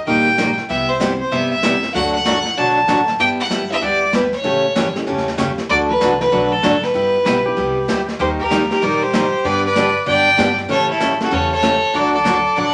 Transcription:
0.06 upright bass A#1, steel-string acoustic guitar D#3 G3 A#3 D#4 G4, fiddle G5, brush sweep
0.26 upright piano G3 A#3 D#4 G4
0.38 steel-string acoustic guitar D#3 G3 A#3 D#4 G4, snare, hi-hat pedal
0.58 snare
0.69 upright bass C2, steel-string acoustic guitar C3 G3 B3 E4 G4, fiddle E5, brush sweep
0.89 fiddle C5
0.99 steel-string acoustic guitar C3 G3 B3 E4 G4, upright piano G3 B3 C4 E4, snare, hi-hat pedal
1.20 fiddle C5
1.32 upright bass G1, steel-string acoustic guitar C3 G3 B3 E4 G4, fiddle E5, brush sweep
1.51 fiddle E5
1.62 steel-string acoustic guitar C3 G3 B3 E4 G4, upright piano G3 B3 C4 E4, snare, hi-hat pedal
1.83 snare
1.94 upright bass D2, steel-string acoustic guitar D3 F#3 A3 D4 F#4, fiddle F#5, brush sweep
2.14 fiddle F#5
2.24 steel-string acoustic guitar D3 F#3 A3 D4 F#4, upright piano F#3 A3 D4 F#4, snare, hi-hat pedal
2.46 snare
2.56 upright bass B1, steel-string acoustic guitar D3 F#3 A3 D4 F#4, fiddle A5, brush sweep
2.87 upright bass A1, steel-string acoustic guitar D3 F#3 A3 D4 F#4, upright piano F#3 A3 D4 F#4, snare, hi-hat pedal
3.08 snare
3.19 upright bass G1, steel-string acoustic guitar G3 B3 E4 G4, fiddle G5, brush sweep
3.40 fiddle F#5
3.50 steel-string acoustic guitar G3 B3 E4 G4, snare, hi-hat pedal
3.70 upright piano G3 B3 D4 E4, fiddle E5
3.81 upright bass D2, steel-string acoustic guitar G3 B3 E4 G4, fiddle D5, brush sweep
4.13 steel-string acoustic guitar G3 B3 E4 G4, fiddle B4, snare, hi-hat pedal
4.33 fiddle C#5, snare
4.44 upright bass A1, steel-string acoustic guitar C#3 E3 A3 C#4 G4, brush sweep
4.75 steel-string acoustic guitar C#3 E3 A3 C#4 G4, snare, hi-hat pedal
4.95 upright piano G3 A3 C#4 E4, snare
5.06 upright bass E2, steel-string acoustic guitar C#3 E3 A3 C#4 G4, brush sweep
5.18 snare
5.28 snare
5.37 steel-string acoustic guitar C#3 E3 A3 C#4 G4, upright piano G3 A3 C#4 G4, snare, hi-hat pedal
5.58 snare
5.69 upright bass D2, steel-string acoustic guitar D3 F#3 A3 D4 F#4, fiddle D5, brush sweep
5.89 upright piano F#3 A3 D4 F#4, fiddle B4
6.00 upright bass C2, steel-string acoustic guitar D3 F#3 A3 D4 F#4, snare, hi-hat pedal
6.19 upright piano F#3 A3 D4 F#4, fiddle B4, snare
6.32 upright bass B1, steel-string acoustic guitar D3 F#3 A3 D4 F#4, brush sweep
6.52 fiddle A4
6.63 upright bass A1, steel-string acoustic guitar D3 F#3 A3 D4 F#4, snare, hi-hat pedal
6.83 fiddle B4, snare
6.94 upright bass G1, steel-string acoustic guitar G3 B3 E4 G4, brush sweep
7.25 upright bass B1, steel-string acoustic guitar G3 B3 E4 G4, electric slide guitar B4, snare, hi-hat pedal
7.45 upright piano G3 B3 D4 E4, electric slide guitar G4
7.56 upright bass C2, steel-string acoustic guitar G3 B3 E4 G4, brush sweep
7.88 upright bass D2, steel-string acoustic guitar G3 B3 E4 G4, snare, hi-hat pedal
8.08 snare
8.19 upright bass D#2, steel-string acoustic guitar D#3 G3 A#3 D#4 G4, fiddle G4 C5, brush sweep
8.39 fiddle G4 A#4, kick
8.50 steel-string acoustic guitar D#3 G3 A#3 D#4 G4, snare, hi-hat pedal
8.70 upright piano G3 A#3 D#4 G4, fiddle G4 A#4, snare
8.82 upright bass A#1, steel-string acoustic guitar D#3 G3 A#3 D#4 G4, fiddle A#4 D5, brush sweep
9.02 fiddle G4 C5
9.13 steel-string acoustic guitar D#3 G3 A#3 D#4 G4, snare, hi-hat pedal
9.44 upright bass G2, steel-string acoustic guitar D3 G3 B3 D4 G4, fiddle B4 D5, brush sweep
9.65 fiddle B4 D5
9.76 steel-string acoustic guitar D3 G3 B3 D4 G4, snare, hi-hat pedal
10.06 upright bass F#2, steel-string acoustic guitar D3 G3 B3 D4 G4, fiddle D5 G5, brush sweep
10.37 upright bass G2, steel-string acoustic guitar D3 G3 B3 D4 G4, upright piano G3 B3 D4 G4, snare, hi-hat pedal
10.58 snare
10.68 steel-string acoustic guitar C#3 E3 A3 C#4 G4, fiddle A4 C#5, brush sweep
10.90 fiddle E4 A4
11.00 steel-string acoustic guitar C#3 E3 A3 C#4 G4, snare, hi-hat pedal
11.20 upright piano G3 A3 C#4 E4, fiddle F#4 A4, snare
11.31 upright bass E2, steel-string acoustic guitar C#3 E3 A3 C#4 G4, fiddle A4 C#5, brush sweep
11.52 fiddle A4 C#5
11.62 steel-string acoustic guitar C#3 E3 A3 C#4 G4, snare, hi-hat pedal
11.94 upright bass D2, steel-string acoustic guitar D3 F#3 A3 D4 F#4, fiddle A4 D5, brush sweep
12.14 fiddle A4 D5
12.24 steel-string acoustic guitar D3 F#3 A3 D4 F#4, snare, hi-hat pedal
12.56 upright bass A1, steel-string acoustic guitar D3 F#3 A3 D4 F#4, fiddle D5 F#5

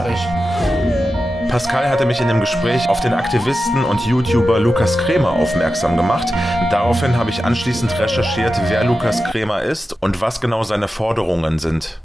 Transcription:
Already playing: tanpura A#2 F3 A#3, bansuri F#5
0.09 bansuri F5, tabla na, tabla ge
0.25 tanpura F3
0.35 tabla ge
0.62 bansuri D#5, tabla te
0.75 tabla te
0.82 tanpura A#3
0.88 tabla ke
0.95 bansuri C#5
1.01 tabla te
1.14 bansuri D#5, tabla tin, tabla ge
1.40 tanpura A#3
1.66 bansuri F5, tabla na
1.93 bansuri C#5, tabla na
1.97 tanpura A#2
2.12 bansuri F5
2.18 bansuri D#5, tabla na
2.44 tabla na
2.52 tanpura F3
2.70 bansuri F5, tabla tin
2.96 bansuri F#5, tabla na
3.09 tanpura A#3
3.22 bansuri G#5, tabla tin
3.42 bansuri C6
3.48 bansuri A#5, tabla na
3.65 tanpura A#3
3.74 tabla te
3.87 tabla te
4.00 tabla ke
4.13 tabla te
4.20 tanpura A#2
4.26 bansuri A#4, tabla tin, tabla ge
4.66 bansuri C5
4.77 tanpura F3, tabla tin, tabla ge
5.04 bansuri C#5, tabla na
5.17 tabla ke
5.29 bansuri D#5, tabla te
5.35 tanpura A#3
5.42 tabla te
5.56 tabla ke
5.68 bansuri D#5, tabla te
5.81 bansuri F5, tabla te
5.91 tanpura A#3, tabla te
6.07 tabla ke
6.20 bansuri F#5, tabla te
6.32 tanpura F3, bansuri F5, tabla na, tabla ge
6.84 tanpura A#3, tabla tin, tabla ge
7.10 tabla na
7.36 tabla tin, tabla ge
7.44 tanpura A#3
7.62 tabla na
7.74 tabla ke
7.87 bansuri D#5, tabla na, tabla ge
7.99 tanpura A#2, bansuri C#5
8.12 bansuri C5, tabla ge
8.25 bansuri G#5
8.37 bansuri F#5, tabla na, tabla ge
8.50 bansuri F5
8.56 tanpura F3
8.62 bansuri D#5, tabla ge
8.88 bansuri F5, tabla te
9.00 bansuri D#5, tabla te
9.11 tanpura A#3, bansuri F5, tabla ke
9.26 bansuri F#5, tabla te

